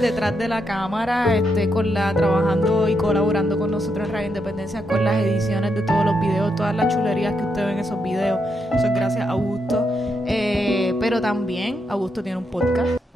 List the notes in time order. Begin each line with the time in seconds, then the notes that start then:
Already playing: E2 E3 B3 B4 C#5 E5
1.25 F#2 A4
2.16 E3 B4
2.63 A4
3.09 D4 A4
4.90 A2 C#5
5.88 E3 A5
6.81 B3 A4 F#5
8.22 E5
8.71 B2 E5
9.69 B3 D#5
10.67 B3 F#4
12.61 E2 B4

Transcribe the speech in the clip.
detrás de la cámara, este, con la, trabajando y colaborando con nosotros en Radio Independencia, con las ediciones de todos los videos, todas las chulerías que usted ve en esos videos, eso es gracias a Augusto. Eh, pero también, Augusto tiene un podcast,